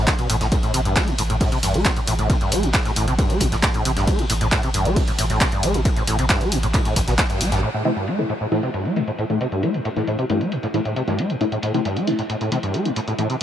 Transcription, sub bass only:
0, 0, Header, 1, 2, 480
1, 0, Start_track
1, 0, Key_signature, 0, "minor"
1, 0, Tempo, 444444
1, 561, Time_signature, 4, 2, 24, 8
1, 14499, End_track
2, 0, Start_track
2, 0, Title_t, "Sub bass"
2, 0, Program_c, 0, 38
2, 321, Note_on_c, 0, 33, 103
2, 437, Note_off_c, 0, 33, 0
2, 443, Note_on_c, 0, 33, 84
2, 559, Note_off_c, 0, 33, 0
2, 801, Note_on_c, 0, 33, 100
2, 916, Note_off_c, 0, 33, 0
2, 923, Note_on_c, 0, 33, 80
2, 1039, Note_off_c, 0, 33, 0
2, 1281, Note_on_c, 0, 33, 100
2, 1397, Note_off_c, 0, 33, 0
2, 1403, Note_on_c, 0, 33, 84
2, 1519, Note_off_c, 0, 33, 0
2, 1761, Note_on_c, 0, 33, 100
2, 1876, Note_off_c, 0, 33, 0
2, 1883, Note_on_c, 0, 33, 81
2, 1999, Note_off_c, 0, 33, 0
2, 2241, Note_on_c, 0, 33, 102
2, 2357, Note_off_c, 0, 33, 0
2, 2363, Note_on_c, 0, 33, 84
2, 2479, Note_off_c, 0, 33, 0
2, 2721, Note_on_c, 0, 33, 99
2, 2836, Note_off_c, 0, 33, 0
2, 2843, Note_on_c, 0, 33, 84
2, 2959, Note_off_c, 0, 33, 0
2, 3201, Note_on_c, 0, 33, 101
2, 3316, Note_off_c, 0, 33, 0
2, 3322, Note_on_c, 0, 33, 81
2, 3438, Note_off_c, 0, 33, 0
2, 3681, Note_on_c, 0, 33, 102
2, 3796, Note_off_c, 0, 33, 0
2, 3803, Note_on_c, 0, 33, 79
2, 3918, Note_off_c, 0, 33, 0
2, 4161, Note_on_c, 0, 33, 99
2, 4276, Note_off_c, 0, 33, 0
2, 4283, Note_on_c, 0, 33, 83
2, 4398, Note_off_c, 0, 33, 0
2, 4641, Note_on_c, 0, 33, 100
2, 4757, Note_off_c, 0, 33, 0
2, 4763, Note_on_c, 0, 33, 80
2, 4879, Note_off_c, 0, 33, 0
2, 5121, Note_on_c, 0, 33, 99
2, 5237, Note_off_c, 0, 33, 0
2, 5244, Note_on_c, 0, 33, 81
2, 5359, Note_off_c, 0, 33, 0
2, 5601, Note_on_c, 0, 33, 102
2, 5717, Note_off_c, 0, 33, 0
2, 5723, Note_on_c, 0, 33, 78
2, 5839, Note_off_c, 0, 33, 0
2, 6081, Note_on_c, 0, 33, 100
2, 6196, Note_off_c, 0, 33, 0
2, 6203, Note_on_c, 0, 33, 86
2, 6319, Note_off_c, 0, 33, 0
2, 6562, Note_on_c, 0, 33, 101
2, 6677, Note_off_c, 0, 33, 0
2, 6683, Note_on_c, 0, 33, 84
2, 6799, Note_off_c, 0, 33, 0
2, 7041, Note_on_c, 0, 33, 101
2, 7157, Note_off_c, 0, 33, 0
2, 7163, Note_on_c, 0, 33, 81
2, 7279, Note_off_c, 0, 33, 0
2, 7520, Note_on_c, 0, 33, 100
2, 7636, Note_off_c, 0, 33, 0
2, 7643, Note_on_c, 0, 33, 81
2, 7759, Note_off_c, 0, 33, 0
2, 8001, Note_on_c, 0, 33, 102
2, 8117, Note_off_c, 0, 33, 0
2, 8123, Note_on_c, 0, 33, 85
2, 8239, Note_off_c, 0, 33, 0
2, 14499, End_track
0, 0, End_of_file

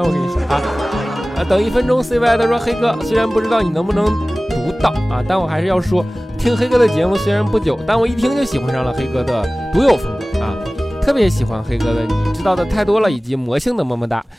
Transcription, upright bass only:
0, 0, Header, 1, 2, 480
1, 0, Start_track
1, 0, Key_signature, -4, "major"
1, 0, Tempo, 298211
1, 768, Time_signature, 6, 3, 24, 8
1, 9400, Key_signature, 5, "minor"
1, 21186, End_track
2, 0, Start_track
2, 0, Title_t, "Upright bass"
2, 0, Program_c, 0, 32
2, 69, Note_on_c, 0, 53, 102
2, 377, Note_off_c, 0, 53, 0
2, 557, Note_on_c, 0, 38, 84
2, 701, Note_off_c, 0, 38, 0
2, 783, Note_on_c, 0, 37, 83
2, 1242, Note_off_c, 0, 37, 0
2, 1504, Note_on_c, 0, 49, 85
2, 1809, Note_off_c, 0, 49, 0
2, 1974, Note_on_c, 0, 37, 75
2, 2122, Note_off_c, 0, 37, 0
2, 2196, Note_on_c, 0, 39, 91
2, 2664, Note_off_c, 0, 39, 0
2, 2928, Note_on_c, 0, 51, 86
2, 3241, Note_off_c, 0, 51, 0
2, 3426, Note_on_c, 0, 51, 71
2, 3573, Note_off_c, 0, 51, 0
2, 3662, Note_on_c, 0, 39, 85
2, 4125, Note_off_c, 0, 39, 0
2, 4369, Note_on_c, 0, 51, 91
2, 4683, Note_off_c, 0, 51, 0
2, 4853, Note_on_c, 0, 51, 84
2, 5005, Note_off_c, 0, 51, 0
2, 5066, Note_on_c, 0, 41, 83
2, 5539, Note_off_c, 0, 41, 0
2, 5794, Note_on_c, 0, 53, 87
2, 6111, Note_off_c, 0, 53, 0
2, 6280, Note_on_c, 0, 53, 94
2, 6434, Note_off_c, 0, 53, 0
2, 6527, Note_on_c, 0, 39, 98
2, 6989, Note_off_c, 0, 39, 0
2, 7219, Note_on_c, 0, 51, 77
2, 7537, Note_off_c, 0, 51, 0
2, 7714, Note_on_c, 0, 51, 81
2, 7867, Note_off_c, 0, 51, 0
2, 7954, Note_on_c, 0, 32, 95
2, 8423, Note_off_c, 0, 32, 0
2, 8681, Note_on_c, 0, 44, 90
2, 8997, Note_off_c, 0, 44, 0
2, 9176, Note_on_c, 0, 44, 90
2, 9326, Note_off_c, 0, 44, 0
2, 9414, Note_on_c, 0, 44, 85
2, 9726, Note_off_c, 0, 44, 0
2, 9902, Note_on_c, 0, 39, 64
2, 9974, Note_off_c, 0, 39, 0
2, 10122, Note_on_c, 0, 44, 72
2, 10589, Note_off_c, 0, 44, 0
2, 10838, Note_on_c, 0, 44, 88
2, 11152, Note_off_c, 0, 44, 0
2, 11326, Note_on_c, 0, 39, 62
2, 11400, Note_off_c, 0, 39, 0
2, 11550, Note_on_c, 0, 44, 84
2, 12015, Note_off_c, 0, 44, 0
2, 12264, Note_on_c, 0, 39, 94
2, 12578, Note_off_c, 0, 39, 0
2, 12757, Note_on_c, 0, 34, 81
2, 12831, Note_off_c, 0, 34, 0
2, 12984, Note_on_c, 0, 39, 90
2, 13454, Note_off_c, 0, 39, 0
2, 13710, Note_on_c, 0, 39, 80
2, 14027, Note_off_c, 0, 39, 0
2, 14204, Note_on_c, 0, 34, 61
2, 14279, Note_off_c, 0, 34, 0
2, 14437, Note_on_c, 0, 39, 80
2, 14911, Note_off_c, 0, 39, 0
2, 15165, Note_on_c, 0, 39, 88
2, 15481, Note_off_c, 0, 39, 0
2, 15687, Note_on_c, 0, 34, 69
2, 15752, Note_off_c, 0, 34, 0
2, 15902, Note_on_c, 0, 39, 76
2, 16364, Note_off_c, 0, 39, 0
2, 16623, Note_on_c, 0, 39, 86
2, 16931, Note_off_c, 0, 39, 0
2, 17105, Note_on_c, 0, 34, 71
2, 17176, Note_off_c, 0, 34, 0
2, 17346, Note_on_c, 0, 39, 75
2, 17805, Note_off_c, 0, 39, 0
2, 18064, Note_on_c, 0, 32, 101
2, 18371, Note_off_c, 0, 32, 0
2, 18545, Note_on_c, 0, 39, 84
2, 18615, Note_off_c, 0, 39, 0
2, 18782, Note_on_c, 0, 32, 82
2, 19241, Note_off_c, 0, 32, 0
2, 19480, Note_on_c, 0, 32, 92
2, 19795, Note_off_c, 0, 32, 0
2, 19948, Note_on_c, 0, 39, 73
2, 20030, Note_off_c, 0, 39, 0
2, 20209, Note_on_c, 0, 32, 75
2, 20679, Note_off_c, 0, 32, 0
2, 21186, End_track
0, 0, End_of_file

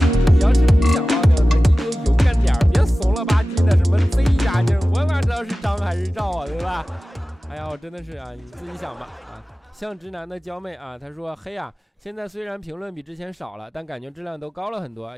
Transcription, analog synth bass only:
0, 0, Header, 1, 2, 480
1, 0, Start_track
1, 0, Tempo, 550459
1, 476, Time_signature, 4, 2, 24, 8
1, 11066, End_track
2, 0, Start_track
2, 0, Title_t, "Analog synth bass"
2, 0, Program_c, 0, 38
2, 116, Note_on_c, 0, 27, 104
2, 283, Note_off_c, 0, 27, 0
2, 357, Note_on_c, 0, 34, 84
2, 716, Note_on_c, 0, 39, 76
2, 729, Note_off_c, 0, 34, 0
2, 800, Note_off_c, 0, 39, 0
2, 1196, Note_on_c, 0, 34, 88
2, 1497, Note_off_c, 0, 34, 0
2, 1796, Note_on_c, 0, 34, 78
2, 2217, Note_off_c, 0, 34, 0
2, 2276, Note_on_c, 0, 34, 77
2, 2359, Note_off_c, 0, 34, 0
2, 2395, Note_on_c, 0, 34, 96
2, 2562, Note_off_c, 0, 34, 0
2, 2636, Note_on_c, 0, 34, 77
2, 2719, Note_off_c, 0, 34, 0
2, 3115, Note_on_c, 0, 41, 89
2, 3537, Note_off_c, 0, 41, 0
2, 3596, Note_on_c, 0, 34, 98
2, 3897, Note_off_c, 0, 34, 0
2, 3956, Note_on_c, 0, 46, 98
2, 4123, Note_off_c, 0, 46, 0
2, 4196, Note_on_c, 0, 41, 86
2, 4557, Note_on_c, 0, 34, 75
2, 4570, Note_off_c, 0, 41, 0
2, 4640, Note_off_c, 0, 34, 0
2, 5035, Note_on_c, 0, 41, 89
2, 5337, Note_off_c, 0, 41, 0
2, 5397, Note_on_c, 0, 34, 84
2, 5563, Note_off_c, 0, 34, 0
2, 5635, Note_on_c, 0, 34, 76
2, 5937, Note_off_c, 0, 34, 0
2, 5995, Note_on_c, 0, 41, 88
2, 6079, Note_off_c, 0, 41, 0
2, 6236, Note_on_c, 0, 39, 96
2, 6403, Note_off_c, 0, 39, 0
2, 6477, Note_on_c, 0, 39, 77
2, 6560, Note_off_c, 0, 39, 0
2, 6957, Note_on_c, 0, 34, 88
2, 7378, Note_off_c, 0, 34, 0
2, 7437, Note_on_c, 0, 39, 97
2, 7738, Note_off_c, 0, 39, 0
2, 7797, Note_on_c, 0, 27, 98
2, 7963, Note_off_c, 0, 27, 0
2, 8037, Note_on_c, 0, 34, 82
2, 8396, Note_on_c, 0, 39, 74
2, 8410, Note_off_c, 0, 34, 0
2, 8480, Note_off_c, 0, 39, 0
2, 8878, Note_on_c, 0, 34, 86
2, 9178, Note_off_c, 0, 34, 0
2, 9237, Note_on_c, 0, 39, 85
2, 9403, Note_off_c, 0, 39, 0
2, 9477, Note_on_c, 0, 39, 76
2, 9712, Note_off_c, 0, 39, 0
2, 9717, Note_on_c, 0, 37, 83
2, 9800, Note_off_c, 0, 37, 0
2, 9957, Note_on_c, 0, 34, 96
2, 10040, Note_off_c, 0, 34, 0
2, 11066, End_track
0, 0, End_of_file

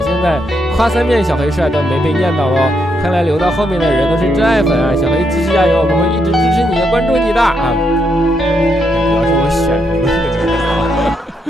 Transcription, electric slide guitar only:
0, 0, Header, 1, 2, 480
1, 0, Start_track
1, 0, Key_signature, 3, "major"
1, 0, Tempo, 833333
1, 277, Time_signature, 4, 2, 24, 8
1, 6432, End_track
2, 0, Start_track
2, 0, Title_t, "Electric slide guitar"
2, 0, Program_c, 0, 29
2, 0, Note_on_c, 0, 73, 89
2, 294, Note_off_c, 0, 73, 0
2, 296, Note_on_c, 0, 71, 75
2, 533, Note_off_c, 0, 71, 0
2, 534, Note_on_c, 0, 69, 76
2, 1463, Note_off_c, 0, 69, 0
2, 1965, Note_on_c, 0, 74, 60
2, 2202, Note_on_c, 0, 76, 82
2, 2208, Note_off_c, 0, 74, 0
2, 2685, Note_off_c, 0, 76, 0
2, 2687, Note_on_c, 0, 74, 68
2, 3168, Note_off_c, 0, 74, 0
2, 3170, Note_on_c, 0, 73, 84
2, 3650, Note_on_c, 0, 78, 94
2, 3658, Note_off_c, 0, 73, 0
2, 3890, Note_off_c, 0, 78, 0
2, 3894, Note_on_c, 0, 76, 81
2, 4823, Note_off_c, 0, 76, 0
2, 5807, Note_on_c, 0, 71, 83
2, 6259, Note_off_c, 0, 71, 0
2, 6432, End_track
0, 0, End_of_file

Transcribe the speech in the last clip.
现在夸三遍小黑帅都没被念叨哦。看来留到后面的人都是真爱粉啊！小黑继续加油，我们会一直支持你，关注你的啊。现在主要是我选评论的能力好